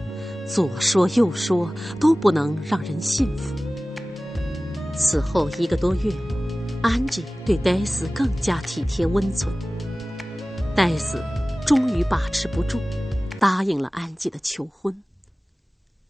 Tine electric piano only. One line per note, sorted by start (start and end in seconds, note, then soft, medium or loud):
0.05 0.55 G#2 medium
0.05 0.55 G#3 medium
0.05 0.56 C#4 medium
0.05 0.56 F#4 medium
0.10 0.57 A#4 loud
0.64 1.13 G#2 medium
0.64 1.13 G#3 medium
0.64 1.14 C#4 medium
0.64 1.14 F#4 medium
0.68 1.15 A#4 medium
1.22 1.88 G#2 medium
1.22 1.88 G#3 medium
1.22 1.89 C#4 medium
1.22 1.89 F#4 medium
1.27 1.90 G#4 loud
2.00 2.66 G#2 medium
2.00 2.66 G#3 medium
2.00 2.67 C#4 medium
2.00 2.67 F#4 medium
2.05 2.68 A#4 medium
2.78 3.11 G#2 medium
2.78 3.12 G#3 medium
2.78 3.12 C#4 medium
2.78 3.13 F#4 medium
2.82 3.13 C#5 medium
3.17 4.15 C#3 medium
3.17 4.15 G#3 medium
3.17 4.16 D#4 medium
3.17 3.26 E4 medium
3.21 4.17 C5 loud
3.27 4.20 F4 medium
4.34 5.64 C#3 medium
4.34 5.65 G#3 medium
4.34 5.65 D#4 medium
4.34 5.66 F4 medium
4.34 4.43 C5 medium
4.45 5.69 C#4 medium
6.29 7.26 A#2 loud
6.29 7.27 A#3 medium
6.29 7.27 C#4 medium
6.29 7.28 G#4 medium
6.33 7.29 C5 loud
7.46 8.76 A#2 medium
7.46 8.76 A#3 medium
7.46 8.77 C#4 medium
7.46 8.77 G#4 medium
7.50 8.78 C5 loud
9.01 9.34 A#2 medium
9.01 9.35 A#3 medium
9.01 9.35 C#4 medium
9.01 9.36 G#4 medium
9.06 9.36 C5 medium
9.41 10.38 A2 medium
9.41 10.39 A3 medium
9.41 10.39 C#4 medium
9.41 10.40 G#4 medium
9.41 10.40 B4 loud
10.57 11.87 A2 medium
10.57 11.88 A3 medium
10.57 11.89 C#4 medium
10.57 11.89 G#4 medium
10.62 11.90 C#5 medium
12.53 13.39 G#2 loud
12.53 13.39 G#3 medium
12.53 13.39 C#4 loud
12.53 13.39 F#4 medium
12.57 13.39 A#4 loud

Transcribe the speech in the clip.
左说右说都不能让人信服。此后一个多月，安吉对戴斯更加体贴温存。戴斯终于把持不住，答应了安吉的求婚。